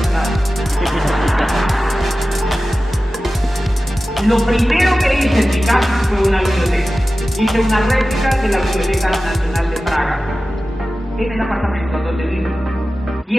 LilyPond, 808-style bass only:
\new Staff \with { instrumentName = "808-style bass" } { \clef bass \time 4/4 \key g \minor \tempo 4 = 145 g,,8. g,,4~ g,,16 g,,4. f,,8~ | f,,8. f,,4~ f,,16 f,,8 r4 r16 f,,16 | g,,8. g,,4~ g,,16 g,,4. c,8~ | c,8. c,4~ c,16 c,8 c,4 c,8 |
g,,8. g,,4~ g,,16 g,,4. f,,8~ | f,,8. f,,4~ f,,16 f,,8 r4 r16 f,,16 | g,,1 | c,1 | }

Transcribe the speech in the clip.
entrada. Lo primero que hice en mi casa fue una biblioteca. Hice una réplica de la Biblioteca Nacional de Praga en el apartamento donde vivo. Y